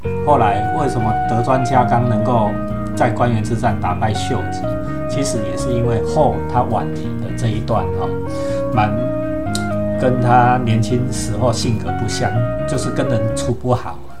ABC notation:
X:1
M:4/4
L:1/16
Q:1/4=124
K:F#
V:1 name="Soft synth lead"
A4 f4 f4 e4 | d4 d6 z6 | z2 f4 d2 d4 c4 | A12 z4 |
A4 c4 d6 e2 | d12 z4 | z2 f4 d2 d4 c4 |]
V:2 name="Clean electric guitar"
F,2 D2 A2 D2 A2 D2 G A G,2 | G,2 A,2 D2 A,2 D2 A,2 D2 A,2 | F,2 C2 D2 C2 D2 C2 D2 C2 | D,2 A,2 D2 A,2 D2 A,2 D2 A,2 |
F,2 C2 D2 C2 D2 C2 D2 G,2 | G,2 A,2 D2 A,2 D2 A,2 D2 A,2 | F,2 C2 C D C2 D2 C2 D2 C2 |]
V:3 name="Picked electric bass" clef=bass
F,,,2 F,,,4 A,,,2 C,,2 A,,,4 G,,,2 | G,,,3 A,,,3 A,,,2 G,,2 G,,,2 A,,,2 F,,,2 | F,,,2 F,,,4 A,,,2 C,,2 A,,,4 C,,2 | D,,3 D,,3 F,,2 D,2 A,,2 A,,,2 C,,2 |
F,,,2 F,,,4 A,,,2 C,,2 A,,,4 G,,,2 | G,,,3 A,,,3 A,,,2 G,,2 G,,,2 A,,,2 F,,,2 | F,,,2 F,,,4 A,,,2 C,,2 A,,,4 C,,2 |]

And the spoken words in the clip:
后来为什么德川家康能够在官员之战打败秀吉？其实也是因为后他晚年的这一段哈，蛮跟他年轻时候性格不相，就是跟人处不好